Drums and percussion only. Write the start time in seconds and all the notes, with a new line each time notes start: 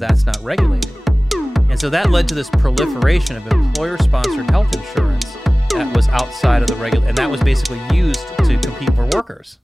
0.09 kick
0.34 closed hi-hat
0.58 kick, high tom
0.83 closed hi-hat
1.07 kick
1.31 closed hi-hat, high tom
1.56 kick
1.80 closed hi-hat
2.04 kick, high tom
2.29 closed hi-hat
2.53 kick
2.78 closed hi-hat, high tom
3.02 kick
3.26 closed hi-hat
3.51 kick, high tom
3.75 closed hi-hat
4.00 kick
4.24 closed hi-hat, high tom
4.48 kick
4.73 closed hi-hat
4.97 kick, high tom
5.22 closed hi-hat
5.46 kick
5.70 closed hi-hat, high tom
5.95 kick
6.19 closed hi-hat
6.44 kick, high tom
6.68 closed hi-hat
6.92 kick
7.17 closed hi-hat, high tom
7.41 kick
7.65 closed hi-hat
7.90 kick
8.14 closed hi-hat
8.39 kick, high tom
8.63 closed hi-hat
8.87 kick
9.12 closed hi-hat, high tom